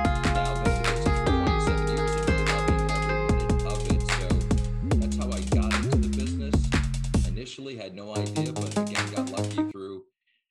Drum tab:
HH |x-----x-----x-----x-----x-----x-----o-----x-----x-----x-----x-----x-----x-----------------------|x-----x-----x-----x-----x--x--x--x--x-----x-----x-----x-----x-----x-----x---x---x---------------|x-----x-----x-----x-----x--x--x--x--x-----x-----x-----x-----x-----x-----x---x---x---------------|x-----x-----x-----x-----x--x--x--x--x-----x-----x-----x-----x-----x-----x---x---x---------------|
CP |------------x-----------------------------------x-----------------------------------------------|------------------------------------------------x-----------------------------------------------|------------------------------------------------x-----------------------------------------------|------------------------------------------------x-----------------------------------------------|
BD |o-----------o-----------------------o-----------------------o-----------o-----------o-----------|o-----------------------------------o-----------------------o-----------------------------------|o-----------o-----------------------o-----------------------o-----------o-----------------------|o-----------------------------------o-----------------------o-----------------------------------|

HH |x-----x-----x-----x-----x-----x-----o-----x-----------------------------------------------------|x-----x-----x-----x-----x--x--x--x--x-----x-----x-----x-----x-----x-----x---x---x---------------|
CP |------------x-----------------------------------------------------------------------------------|------------------------------------------------x-----------------------------------------------|
BD |o-----------o-----------------------o-----------------------------------------------------------|------------------------------------------------------------------------------------------------|